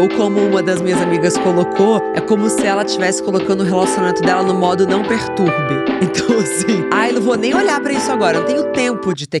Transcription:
Already playing: vibraphone E4 G4, hammered dulcimer G4 A4 C5 D5
0.07 vibraphone A3 E4, closed hi-hat
0.13 vibraphone G4 C5
0.36 snare
0.52 closed hi-hat
0.76 kick
0.93 hammered dulcimer A4, snare, closed hi-hat
1.35 upright bass A1, hammered dulcimer G4, snare, closed hi-hat
1.75 hammered dulcimer A4, closed hi-hat
2.16 kick, closed hi-hat
2.37 vibraphone A3 E4
2.43 vibraphone G4 C5
2.58 snare, closed hi-hat
2.99 closed hi-hat
3.37 vibraphone E4 G4, kick, closed hi-hat
3.41 upright bass E1
3.45 vibraphone B4
3.64 closed hi-hat
3.82 hammered dulcimer A4, snare, closed hi-hat
4.23 hammered dulcimer G4, snare, closed hi-hat
4.47 kick
4.63 upright bass G1, closed hi-hat
4.88 snare
5.04 upright bass E1, hammered dulcimer B4, closed hi-hat
5.46 hammered dulcimer D5, kick, closed hi-hat
5.66 vibraphone E4
5.70 vibraphone G4
5.86 snare, closed hi-hat
6.28 hammered dulcimer C5, closed hi-hat
6.51 closed hi-hat
6.65 vibraphone A3 E4, closed hi-hat
6.71 vibraphone C4 G4
6.94 snare
7.10 closed hi-hat
7.34 kick
7.51 hammered dulcimer B4, snare, closed hi-hat
7.93 upright bass A1, hammered dulcimer A4, snare, closed hi-hat
8.33 hammered dulcimer D5, closed hi-hat
8.74 upright bass E1, kick, closed hi-hat

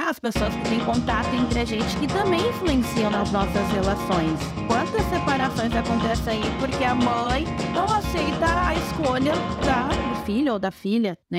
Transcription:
0.35 fingered electric bass D#2, clean electric guitar C#3 F#3 A#3 C#4 F4, tine electric piano F#3 A#3 C#4 F4, kick, closed hi-hat, shekere
0.51 clean electric guitar A#3 C#4 F4, closed hi-hat, shekere
0.64 clean electric guitar F#3 A#3 C#4 F4, snare, closed hi-hat, high conga, shekere
0.80 clean electric guitar D#3, shekere
0.94 fingered electric bass D#2, closed hi-hat, high conga, shekere
1.09 clean electric guitar F3 A#3 C#4 F4, kick, closed hi-hat, shekere
1.22 tine electric piano F#3 A#3 C#4 F4, clean electric guitar F#3 A#3 C#4 F4, open hi-hat, high conga, low conga, shekere
1.38 fingered electric bass D#2, clean electric guitar D#3, shekere
1.51 kick, closed hi-hat, shekere
1.67 clean electric guitar A#3 C#4, muted clean electric guitar stroke, closed hi-hat, shekere
1.80 fingered electric bass C#2, clean electric guitar D#3 F#3 A#3 C#4 F4, tine electric piano F#3 A#3 C#4 F4, snare, closed hi-hat, shekere
1.96 closed hi-hat, high conga, shekere
2.09 clean electric guitar C#3, tine electric piano F#3 A#3 C#4 F4, closed hi-hat, high conga, shekere
2.25 fingered electric bass G#2, clean electric guitar A#3 C#4 F4, closed hi-hat, high conga, shekere
2.38 clean electric guitar D#3 F#3 A#3 C#4 F4, closed hi-hat, low conga, shekere
2.54 shekere
2.67 fingered electric bass D#2, clean electric guitar C#3, kick, closed hi-hat, shekere
2.83 clean electric guitar A#3 C#4 F4, closed hi-hat, low conga, shekere
2.96 clean electric guitar F#3 A#3 C#4 F4, snare, closed hi-hat, high conga, shekere
3.12 clean electric guitar D#3, tine electric piano F#3 A#3 C#4 F4, shekere
3.25 fingered electric bass D#2, closed hi-hat, shekere
3.41 clean electric guitar F3 A#3 C#4, tine electric piano C#4 F4, muted clean electric guitar stroke, kick, closed hi-hat, high conga, shekere
3.54 tine electric piano F#3 A#3 C#4 F4, clean electric guitar F#3 A#3 C#4 F4, open hi-hat, high conga, low conga, shekere
3.69 fingered electric bass D#2, clean electric guitar D#3, closed hi-hat, shekere
3.83 tine electric piano F#3 A#3 C#4 F4, kick, snare, closed hi-hat, shekere
3.99 clean electric guitar A#3 C#4 F4, shekere
4.12 fingered electric bass C#2, clean electric guitar D#3 F#3 A#3 C#4 F4, snare, closed hi-hat, shekere
4.27 closed hi-hat, high conga, shekere
4.41 clean electric guitar C#3, closed hi-hat, high conga, shekere
4.57 fingered electric bass G#2, clean electric guitar A#3 C#4 F4, shekere
4.70 tine electric piano F#3 A#3 C#4 F4, clean electric guitar F#3 A#3 C#4 F4, closed hi-hat, low conga, shekere
4.86 closed hi-hat, shekere
4.99 fingered electric bass D#2, clean electric guitar C#3, tine electric piano F#3 A#3 C#4 F4, kick, closed hi-hat, shekere
5.14 clean electric guitar A#3 C#4 F4, snare, closed hi-hat, high conga, low conga, shekere
5.27 clean electric guitar F#3 A#3 C#4 F4, snare, closed hi-hat, high conga, shekere
5.43 clean electric guitar D#3, shekere
5.55 fingered electric bass D#2, closed hi-hat, high conga, shekere
5.72 clean electric guitar F3 A#3 C#4 F4, kick, closed hi-hat, shekere
5.85 clean electric guitar F#3 A#3 C#4 F4, tine electric piano F#3 A#3 C#4 F4, open hi-hat, high conga, low conga, shekere
6.00 fingered electric bass D#2, clean electric guitar D#3, snare, shekere
6.14 kick, closed hi-hat, shekere
6.30 clean electric guitar A#3 C#4 F4, snare, closed hi-hat, shekere
6.43 fingered electric bass C#2, clean electric guitar D#3 F#3 A#3 C#4 F4, tine electric piano F#3 A#3 C#4 F4, snare, closed hi-hat, shekere
6.59 snare, closed hi-hat, high conga, shekere
6.72 clean electric guitar C#3, tine electric piano F#3 A#3 C#4 F4, closed hi-hat, high conga, shekere
6.87 fingered electric bass G#2, clean electric guitar A#3 C#4 F4, closed hi-hat, shekere
7.01 clean electric guitar D#3 A#3 C#4 F4, muted clean electric guitar stroke, closed hi-hat, low conga, shekere
7.17 shekere
7.29 fingered electric bass D#2, clean electric guitar C#3, kick, closed hi-hat, shekere
7.45 clean electric guitar A#3 C#4 F4, closed hi-hat, high conga, low conga, shekere
7.58 clean electric guitar F#3 A#3 C#4 F4, snare, closed hi-hat, high conga, shekere
7.75 clean electric guitar D#3, tine electric piano F#3 A#3 C#4 F4, shekere
7.88 fingered electric bass D#2, closed hi-hat, high conga, shekere
8.04 clean electric guitar A#3 C#4 F4, tine electric piano C#4 F4, kick, closed hi-hat, shekere
8.17 tine electric piano F#3 A#3 C#4 F4, clean electric guitar F#3 A#3 C#4 F4, open hi-hat, high conga, low conga, shekere
8.33 fingered electric bass D#2, clean electric guitar D#3, closed hi-hat, shekere
8.45 tine electric piano F#3 A#3 C#4 F4, kick, snare, closed hi-hat, shekere
8.62 clean electric guitar C#4 F4, kick, snare, shekere
8.75 fingered electric bass C#2, clean electric guitar D#3 F#3 A#3 C#4 F4, snare, closed hi-hat, shekere
8.91 closed hi-hat, high conga, shekere
9.00 high conga
9.04 clean electric guitar C#3, high tom, shekere
9.10 high conga
9.20 fingered electric bass G#2, clean electric guitar A#3 C#4 F4, high conga, shekere
9.30 tine electric piano F#3 A#3, clean electric guitar F#3, low conga
9.34 clean electric guitar D#3 A#3 C#4 F4, tine electric piano C#4 F4, snare, shekere
9.49 floor tom, shekere
9.58 low conga
9.62 fingered electric bass D#2, clean electric guitar D#3 F#3 A#3 C#4 F4, tine electric piano F#3 A#3 C#4 F4, kick, snare, low conga, shekere
9.91 fingered electric bass D#2, clean electric guitar D#3 F#3 A#3 C#4 F4, tine electric piano F#3 A#3 C#4 F4, kick, crash, low conga, shekere

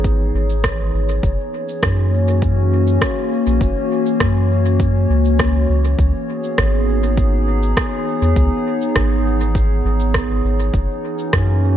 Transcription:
Already playing: sub bass G#1, ambient pad E3 B3 D#4 G#4 C#5
0.04 kick, cabasa
0.34 sub bass G#1
0.50 cabasa
0.64 kick, cross-stick, cabasa
0.94 sub bass G#1
1.09 cabasa
1.23 sub bass F#1, kick, cabasa
1.45 ambient pad A#3
1.52 ambient pad C#4
1.64 ambient pad F#4
1.68 cabasa
1.83 sub bass F#2, kick, cross-stick, cabasa
2.28 cabasa
2.42 kick, cabasa
2.87 cabasa
3.02 kick, cross-stick, cabasa
3.47 sub bass A#1, cabasa
3.61 sub bass F#1, kick, cabasa
4.06 cabasa
4.20 sub bass F#2, kick, cross-stick, cabasa
4.65 cabasa
4.80 kick, cabasa
5.10 sub bass C#2
5.25 cabasa
5.39 kick, cross-stick, cabasa
5.69 sub bass C#2
5.84 cabasa
5.99 sub bass C#2, kick, cabasa
6.09 ambient pad B3
6.19 ambient pad G#4
6.44 cabasa
6.52 ambient pad D#4
6.58 sub bass G#1, kick, cross-stick, cabasa
7.03 cabasa
7.17 kick, cabasa
7.63 cabasa
7.77 kick, cross-stick, cabasa
8.22 sub bass E2, cabasa
8.36 sub bass C#2, kick, cabasa
8.81 cabasa
8.96 sub bass G#1, kick, cross-stick, cabasa
9.40 cabasa
9.55 kick, cabasa
9.85 sub bass G#1
10.00 cabasa
10.14 kick, cross-stick, cabasa
10.44 sub bass G#1
10.59 cabasa
10.74 sub bass F#1, ambient pad E3, kick, cabasa
10.84 ambient pad C#4
11.05 ambient pad A#3 F#4
11.18 cabasa
11.33 sub bass F#2, kick, cross-stick, cabasa

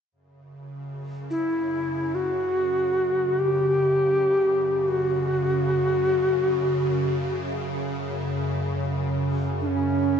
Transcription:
0.12 ambient pad F#2 C#3
1.30 native american-style wooden flute E4
2.15 native american-style wooden flute F#4
3.39 native american-style wooden flute G4
4.88 native american-style wooden flute F#4
9.60 native american-style wooden flute D4
9.67 native american-style wooden flute C#4

